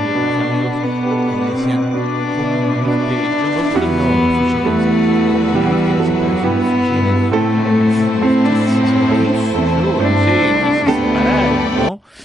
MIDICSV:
0, 0, Header, 1, 7, 480
1, 0, Start_track
1, 0, Key_signature, 1, "minor"
1, 0, Tempo, 898204
1, 82, Time_signature, 4, 2, 24, 8
1, 3443, Tempo, 887574
1, 6388, End_track
2, 0, Start_track
2, 0, Title_t, "Ambient pad"
2, 0, Program_c, 0, 92
2, 0, Note_on_c, 0, 69, 75
2, 0, Note_on_c, 0, 81, 63
2, 0, Note_on_c, 0, 83, 76
2, 63, Note_off_c, 0, 69, 0
2, 63, Note_off_c, 0, 81, 0
2, 64, Note_off_c, 0, 83, 0
2, 76, Note_on_c, 0, 71, 73
2, 78, Note_on_c, 0, 78, 71
2, 78, Note_on_c, 0, 86, 75
2, 1024, Note_off_c, 0, 78, 0
2, 1032, Note_on_c, 0, 76, 61
2, 1980, Note_off_c, 0, 71, 0
2, 1981, Note_off_c, 0, 86, 0
2, 1991, Note_off_c, 0, 76, 0
2, 1998, Note_on_c, 0, 78, 70
2, 1999, Note_on_c, 0, 64, 78
2, 2001, Note_on_c, 0, 88, 85
2, 3900, Note_off_c, 0, 64, 0
2, 3900, Note_off_c, 0, 78, 0
2, 3921, Note_on_c, 0, 72, 84
2, 3924, Note_on_c, 0, 81, 75
2, 5820, Note_off_c, 0, 88, 0
2, 5823, Note_off_c, 0, 72, 0
2, 5824, Note_off_c, 0, 81, 0
2, 5839, Note_on_c, 0, 79, 80
2, 5840, Note_on_c, 0, 69, 80
2, 5843, Note_on_c, 0, 86, 88
2, 6388, Note_off_c, 0, 69, 0
2, 6388, Note_off_c, 0, 79, 0
2, 6388, Note_off_c, 0, 86, 0
2, 6388, End_track
3, 0, Start_track
3, 0, Title_t, "Violin section"
3, 0, Program_c, 1, 48
3, 2003, Note_on_c, 1, 66, 81
3, 2004, Note_on_c, 1, 59, 81
3, 2004, Note_on_c, 1, 71, 89
3, 3900, Note_off_c, 1, 66, 0
3, 3900, Note_off_c, 1, 71, 0
3, 3901, Note_off_c, 1, 59, 0
3, 3918, Note_on_c, 1, 64, 85
3, 3921, Note_on_c, 1, 57, 86
3, 3921, Note_on_c, 1, 72, 96
3, 5819, Note_off_c, 1, 64, 0
3, 5820, Note_off_c, 1, 57, 0
3, 5820, Note_off_c, 1, 72, 0
3, 5844, Note_on_c, 1, 57, 95
3, 5845, Note_on_c, 1, 79, 93
3, 5846, Note_on_c, 1, 74, 108
3, 6388, Note_off_c, 1, 57, 0
3, 6388, Note_off_c, 1, 74, 0
3, 6388, Note_off_c, 1, 79, 0
3, 6388, End_track
4, 0, Start_track
4, 0, Title_t, "Grand piano"
4, 0, Program_c, 2, 0
4, 0, Control_c, 2, 64, 127
4, 0, Note_on_c, 2, 57, 56
4, 0, Note_on_c, 2, 59, 56
4, 0, Note_on_c, 2, 66, 68
4, 0, Note_on_c, 2, 67, 66
4, 56, Note_off_c, 2, 57, 0
4, 59, Note_off_c, 2, 59, 0
4, 61, Note_off_c, 2, 67, 0
4, 77, Note_on_c, 2, 59, 59
4, 79, Note_on_c, 2, 62, 51
4, 80, Note_on_c, 2, 47, 47
4, 85, Note_off_c, 2, 66, 0
4, 85, Note_on_c, 2, 66, 60
4, 90, Control_c, 2, 64, 0
4, 189, Control_c, 2, 64, 127
4, 532, Note_off_c, 2, 59, 0
4, 533, Note_off_c, 2, 62, 0
4, 536, Note_off_c, 2, 66, 0
4, 551, Note_on_c, 2, 71, 58
4, 555, Note_on_c, 2, 62, 54
4, 559, Note_on_c, 2, 67, 53
4, 593, Note_off_c, 2, 67, 0
4, 595, Note_on_c, 2, 69, 66
4, 775, Note_off_c, 2, 47, 0
4, 1008, Note_off_c, 2, 71, 0
4, 1010, Note_off_c, 2, 62, 0
4, 1029, Note_on_c, 2, 59, 55
4, 1030, Note_off_c, 2, 69, 0
4, 1035, Note_on_c, 2, 62, 55
4, 1039, Note_on_c, 2, 66, 62
4, 1490, Note_off_c, 2, 59, 0
4, 1493, Note_off_c, 2, 62, 0
4, 1495, Note_off_c, 2, 66, 0
4, 1515, Note_on_c, 2, 59, 56
4, 1518, Note_on_c, 2, 62, 51
4, 1523, Note_on_c, 2, 66, 58
4, 1977, Note_off_c, 2, 59, 0
4, 1979, Note_off_c, 2, 62, 0
4, 1981, Note_off_c, 2, 66, 0
4, 1999, Note_on_c, 2, 55, 85
4, 2002, Note_on_c, 2, 59, 72
4, 2003, Note_on_c, 2, 52, 57
4, 2006, Note_on_c, 2, 64, 78
4, 2008, Note_on_c, 2, 66, 89
4, 2009, Control_c, 2, 64, 0
4, 2092, Control_c, 2, 64, 127
4, 2458, Note_off_c, 2, 55, 0
4, 2459, Note_off_c, 2, 59, 0
4, 2462, Note_off_c, 2, 64, 0
4, 2462, Note_off_c, 2, 66, 0
4, 2480, Note_on_c, 2, 55, 73
4, 2483, Note_on_c, 2, 59, 67
4, 2486, Note_on_c, 2, 64, 62
4, 2489, Note_on_c, 2, 69, 77
4, 2703, Note_off_c, 2, 52, 0
4, 2937, Note_off_c, 2, 55, 0
4, 2938, Note_off_c, 2, 59, 0
4, 2940, Note_off_c, 2, 64, 0
4, 2942, Note_off_c, 2, 69, 0
4, 2959, Note_on_c, 2, 55, 71
4, 2961, Note_on_c, 2, 59, 65
4, 2965, Note_on_c, 2, 64, 61
4, 2966, Note_on_c, 2, 67, 78
4, 3188, Note_off_c, 2, 55, 0
4, 3189, Note_off_c, 2, 59, 0
4, 3191, Note_off_c, 2, 64, 0
4, 3192, Note_off_c, 2, 67, 0
4, 3196, Note_on_c, 2, 54, 60
4, 3199, Note_on_c, 2, 59, 58
4, 3202, Note_on_c, 2, 64, 62
4, 3204, Note_on_c, 2, 69, 72
4, 3426, Note_off_c, 2, 54, 0
4, 3427, Note_off_c, 2, 59, 0
4, 3429, Note_off_c, 2, 64, 0
4, 3430, Note_off_c, 2, 69, 0
4, 3432, Note_on_c, 2, 55, 69
4, 3435, Note_on_c, 2, 59, 63
4, 3439, Note_on_c, 2, 64, 65
4, 3441, Note_on_c, 2, 67, 76
4, 3893, Note_off_c, 2, 55, 0
4, 3895, Note_off_c, 2, 59, 0
4, 3897, Note_off_c, 2, 64, 0
4, 3898, Note_off_c, 2, 67, 0
4, 3915, Note_on_c, 2, 57, 88
4, 3918, Note_on_c, 2, 60, 83
4, 3919, Note_on_c, 2, 45, 59
4, 3921, Note_on_c, 2, 64, 81
4, 3924, Note_on_c, 2, 69, 101
4, 3927, Control_c, 2, 64, 0
4, 4035, Control_c, 2, 64, 127
4, 4374, Note_off_c, 2, 57, 0
4, 4376, Note_off_c, 2, 60, 0
4, 4378, Note_off_c, 2, 64, 0
4, 4379, Note_off_c, 2, 69, 0
4, 4399, Note_on_c, 2, 57, 75
4, 4402, Note_on_c, 2, 60, 66
4, 4404, Note_on_c, 2, 64, 67
4, 4407, Note_on_c, 2, 69, 83
4, 4620, Note_off_c, 2, 45, 0
4, 4857, Note_off_c, 2, 57, 0
4, 4858, Note_off_c, 2, 60, 0
4, 4859, Note_off_c, 2, 64, 0
4, 4861, Note_off_c, 2, 69, 0
4, 4879, Note_on_c, 2, 57, 76
4, 4880, Note_on_c, 2, 60, 69
4, 4883, Note_on_c, 2, 64, 68
4, 4887, Note_on_c, 2, 69, 83
4, 5108, Note_off_c, 2, 57, 0
4, 5108, Note_off_c, 2, 60, 0
4, 5110, Note_off_c, 2, 64, 0
4, 5112, Note_off_c, 2, 69, 0
4, 5116, Note_on_c, 2, 57, 65
4, 5119, Note_on_c, 2, 60, 64
4, 5121, Note_on_c, 2, 64, 62
4, 5124, Note_on_c, 2, 69, 74
4, 5347, Note_off_c, 2, 57, 0
4, 5349, Note_off_c, 2, 60, 0
4, 5350, Note_off_c, 2, 64, 0
4, 5351, Note_off_c, 2, 69, 0
4, 5358, Note_on_c, 2, 57, 74
4, 5360, Note_on_c, 2, 59, 53
4, 5364, Note_on_c, 2, 64, 70
4, 5366, Note_on_c, 2, 72, 79
4, 5396, Note_off_c, 2, 59, 0
4, 5396, Note_on_c, 2, 60, 68
4, 5816, Note_off_c, 2, 57, 0
4, 5819, Note_off_c, 2, 64, 0
4, 5820, Note_off_c, 2, 72, 0
4, 5835, Note_off_c, 2, 60, 0
4, 5835, Note_on_c, 2, 57, 91
4, 5837, Note_on_c, 2, 62, 83
4, 5839, Note_on_c, 2, 50, 64
4, 5840, Note_on_c, 2, 67, 91
4, 5842, Note_on_c, 2, 69, 109
4, 5849, Control_c, 2, 64, 0
4, 5954, Control_c, 2, 64, 127
4, 6292, Note_off_c, 2, 57, 0
4, 6293, Note_off_c, 2, 62, 0
4, 6295, Note_off_c, 2, 67, 0
4, 6296, Note_off_c, 2, 69, 0
4, 6314, Note_on_c, 2, 57, 74
4, 6319, Note_on_c, 2, 62, 67
4, 6321, Note_on_c, 2, 67, 67
4, 6324, Note_on_c, 2, 72, 80
4, 6388, Note_off_c, 2, 50, 0
4, 6388, Note_off_c, 2, 57, 0
4, 6388, Note_off_c, 2, 62, 0
4, 6388, Note_off_c, 2, 67, 0
4, 6388, Note_off_c, 2, 72, 0
4, 6388, End_track
5, 0, Start_track
5, 0, Title_t, "Cello"
5, 0, Program_c, 3, 42
5, 0, Note_on_c, 3, 62, 90
5, 448, Note_on_c, 3, 59, 78
5, 456, Note_off_c, 3, 62, 0
5, 808, Note_on_c, 3, 60, 79
5, 816, Note_off_c, 3, 59, 0
5, 1047, Note_on_c, 3, 62, 76
5, 1055, Note_off_c, 3, 60, 0
5, 1522, Note_off_c, 3, 62, 0
5, 1525, Note_on_c, 3, 62, 86
5, 2009, Note_on_c, 3, 59, 100
5, 2017, Note_off_c, 3, 62, 0
5, 2490, Note_on_c, 3, 57, 103
5, 2498, Note_off_c, 3, 59, 0
5, 2967, Note_on_c, 3, 55, 92
5, 2975, Note_off_c, 3, 57, 0
5, 3206, Note_on_c, 3, 54, 86
5, 3214, Note_off_c, 3, 55, 0
5, 3441, Note_on_c, 3, 59, 95
5, 3450, Note_off_c, 3, 54, 0
5, 3918, Note_off_c, 3, 59, 0
5, 3922, Note_on_c, 3, 57, 97
5, 4406, Note_on_c, 3, 60, 94
5, 4414, Note_off_c, 3, 57, 0
5, 4529, Note_on_c, 3, 62, 91
5, 4538, Note_off_c, 3, 60, 0
5, 4613, Note_off_c, 3, 62, 0
5, 4613, Note_on_c, 3, 62, 66
5, 4648, Note_on_c, 3, 60, 96
5, 4656, Note_off_c, 3, 62, 0
5, 5124, Note_off_c, 3, 60, 0
5, 5374, Note_on_c, 3, 62, 111
5, 5853, Note_on_c, 3, 59, 115
5, 5861, Note_off_c, 3, 62, 0
5, 6289, Note_off_c, 3, 59, 0
5, 6289, Note_on_c, 3, 59, 72
5, 6329, Note_on_c, 3, 57, 110
5, 6337, Note_off_c, 3, 59, 0
5, 6388, Note_off_c, 3, 57, 0
5, 6388, End_track
6, 0, Start_track
6, 0, Title_t, "Cello section"
6, 0, Program_c, 4, 48
6, 0, Note_on_c, 4, 45, 78
6, 65, Note_off_c, 4, 45, 0
6, 79, Note_on_c, 4, 47, 90
6, 416, Note_off_c, 4, 47, 0
6, 436, Note_on_c, 4, 47, 75
6, 1253, Note_off_c, 4, 47, 0
6, 1274, Note_on_c, 4, 47, 83
6, 1738, Note_off_c, 4, 47, 0
6, 2004, Note_on_c, 4, 40, 87
6, 2463, Note_off_c, 4, 40, 0
6, 2482, Note_on_c, 4, 40, 94
6, 3418, Note_off_c, 4, 40, 0
6, 3440, Note_on_c, 4, 43, 93
6, 3664, Note_off_c, 4, 43, 0
6, 3682, Note_on_c, 4, 43, 91
6, 3905, Note_off_c, 4, 43, 0
6, 3925, Note_on_c, 4, 45, 109
6, 4382, Note_off_c, 4, 45, 0
6, 4401, Note_on_c, 4, 45, 110
6, 5100, Note_off_c, 4, 45, 0
6, 5122, Note_on_c, 4, 40, 95
6, 5345, Note_off_c, 4, 40, 0
6, 5361, Note_on_c, 4, 43, 93
6, 5585, Note_off_c, 4, 43, 0
6, 5602, Note_on_c, 4, 36, 96
6, 5825, Note_off_c, 4, 36, 0
6, 5844, Note_on_c, 4, 38, 119
6, 6299, Note_off_c, 4, 38, 0
6, 6321, Note_on_c, 4, 38, 102
6, 6388, Note_off_c, 4, 38, 0
6, 6388, End_track
7, 0, Start_track
7, 0, Title_t, "Riser"
7, 0, Program_c, 5, 103
7, 80, Note_on_c, 5, 60, 62
7, 2001, Note_off_c, 5, 60, 0
7, 6388, End_track
0, 0, End_of_file